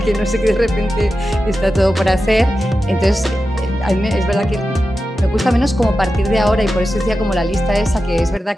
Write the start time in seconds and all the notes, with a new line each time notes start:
Already playing: F1 F3 G3 A#3 C4 F4 C5, downlifter
0.04 C4 C5
0.15 cross-stick, closed hi-hat
0.25 G#3
0.47 closed hi-hat
0.68 F1 F3 C5 G5, closed hi-hat
0.90 A#4, closed hi-hat
1.00 F1, kick
1.11 G#4 F5, closed hi-hat
1.32 F1 C4 E5, kick, closed hi-hat
1.54 F4 C5, snare, closed hi-hat
1.75 F2 C4 C5, kick, closed hi-hat
1.97 G#3, snare, clap, closed hi-hat
2.08 F1, kick, closed hi-hat
2.18 G3 G#4
2.39 C2 C3 A#3 A#4 G5, kick, closed hi-hat
2.61 C3 F3 C5, closed hi-hat
2.72 G2, kick
2.82 A#4 F5, closed hi-hat
2.93 E2
3.04 C2 A#3 E5, kick, closed hi-hat
3.25 C4 C5, snare, clap
3.47 A#3 A#4
3.57 cross-stick, closed hi-hat
3.68 G3
3.89 F3, closed hi-hat
4.11 C2 C3 A#4 F5, closed hi-hat
4.32 F3 G3 G#4, closed hi-hat
4.43 C3, kick, cross-stick
4.54 G4 E5, closed hi-hat
4.75 C2 A#3 F5, kick, closed hi-hat
4.97 C4 A#4, closed hi-hat
5.18 C2 A#3 G#4, kick, closed hi-hat
5.39 G3 G4, snare, clap, closed hi-hat
5.50 C2, kick, closed hi-hat
5.61 F3
5.82 F1 F3 C4 C5 G#5, kick, closed hi-hat
6.04 C2 G3 C#5, closed hi-hat
6.15 F1, kick
6.25 C5 G5, closed hi-hat
6.47 F1 C4 F5, kick, closed hi-hat
6.68 F4 C#5, snare, clap
6.90 C4 C5
7.00 cross-stick, closed hi-hat
7.11 G#3
7.32 closed hi-hat
7.54 F1 F3 C5 G5, closed hi-hat
7.75 A#4, closed hi-hat
7.86 F1, kick
7.97 G#4 F5, closed hi-hat
8.18 F1 C4 E5, kick, closed hi-hat